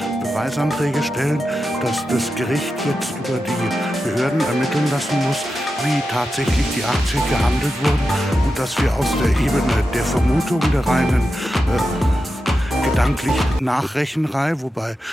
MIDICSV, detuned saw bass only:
0, 0, Header, 1, 2, 480
1, 0, Start_track
1, 0, Key_signature, -2, "minor"
1, 0, Tempo, 461538
1, 976, Time_signature, 4, 2, 24, 8
1, 14135, End_track
2, 0, Start_track
2, 0, Title_t, "Detuned saw bass"
2, 0, Program_c, 0, 39
2, 6735, Note_on_c, 0, 31, 99
2, 6954, Note_off_c, 0, 31, 0
2, 7455, Note_on_c, 0, 31, 99
2, 7551, Note_off_c, 0, 31, 0
2, 7575, Note_on_c, 0, 31, 97
2, 7671, Note_off_c, 0, 31, 0
2, 7695, Note_on_c, 0, 31, 96
2, 7823, Note_off_c, 0, 31, 0
2, 8295, Note_on_c, 0, 31, 100
2, 8391, Note_off_c, 0, 31, 0
2, 8415, Note_on_c, 0, 43, 97
2, 8631, Note_off_c, 0, 43, 0
2, 8655, Note_on_c, 0, 31, 99
2, 8782, Note_off_c, 0, 31, 0
2, 9374, Note_on_c, 0, 31, 99
2, 9471, Note_off_c, 0, 31, 0
2, 9496, Note_on_c, 0, 31, 94
2, 9831, Note_off_c, 0, 31, 0
2, 9855, Note_on_c, 0, 31, 100
2, 10551, Note_off_c, 0, 31, 0
2, 10575, Note_on_c, 0, 29, 99
2, 10794, Note_off_c, 0, 29, 0
2, 11295, Note_on_c, 0, 29, 98
2, 11391, Note_off_c, 0, 29, 0
2, 11415, Note_on_c, 0, 29, 95
2, 11511, Note_off_c, 0, 29, 0
2, 11535, Note_on_c, 0, 29, 93
2, 11663, Note_off_c, 0, 29, 0
2, 12134, Note_on_c, 0, 41, 96
2, 12230, Note_off_c, 0, 41, 0
2, 12254, Note_on_c, 0, 29, 100
2, 12471, Note_off_c, 0, 29, 0
2, 12495, Note_on_c, 0, 36, 96
2, 12623, Note_off_c, 0, 36, 0
2, 13214, Note_on_c, 0, 36, 100
2, 13311, Note_off_c, 0, 36, 0
2, 13334, Note_on_c, 0, 36, 94
2, 13462, Note_off_c, 0, 36, 0
2, 13815, Note_on_c, 0, 36, 89
2, 14135, Note_off_c, 0, 36, 0
2, 14135, End_track
0, 0, End_of_file